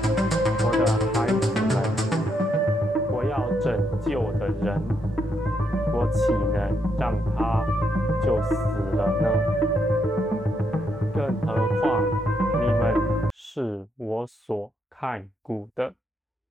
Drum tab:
SH |xxxxxxxxxxxxxxxx|----------------|----------------|----------------|
CG |o----o----o----o|----------------|----------------|----------------|

SH |----------------|----------------|
CG |----------------|----------------|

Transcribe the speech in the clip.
我的孩子们。我要拯救的人，我岂能让他就死了呢？更何况你们是我所看顾的，